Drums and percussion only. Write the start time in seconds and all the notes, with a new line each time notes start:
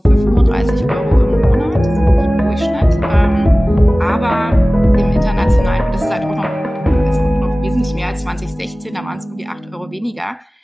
0.05 kick, closed hi-hat
0.37 kick, closed hi-hat
0.69 cross-stick, closed hi-hat
0.90 clap, closed hi-hat
1.11 kick, closed hi-hat
1.43 kick, closed hi-hat
1.54 cross-stick, closed hi-hat
1.75 closed hi-hat
2.07 kick, closed hi-hat
2.39 cross-stick, closed hi-hat
2.82 kick, closed hi-hat
2.92 closed hi-hat
3.03 clap
3.14 kick
3.24 cross-stick, closed hi-hat, open hi-hat
3.31 closed hi-hat
3.38 closed hi-hat
3.45 kick, closed hi-hat
3.77 kick, closed hi-hat
4.09 cross-stick, closed hi-hat
4.31 clap, closed hi-hat
4.52 kick, closed hi-hat
4.84 kick, closed hi-hat
4.94 cross-stick, closed hi-hat
5.16 closed hi-hat
5.48 kick, closed hi-hat
5.58 closed hi-hat
5.80 cross-stick, clap, closed hi-hat
6.22 closed hi-hat
6.33 closed hi-hat
6.44 clap
6.65 cross-stick, closed hi-hat, open hi-hat
6.75 closed hi-hat
6.86 snare, floor tom, crash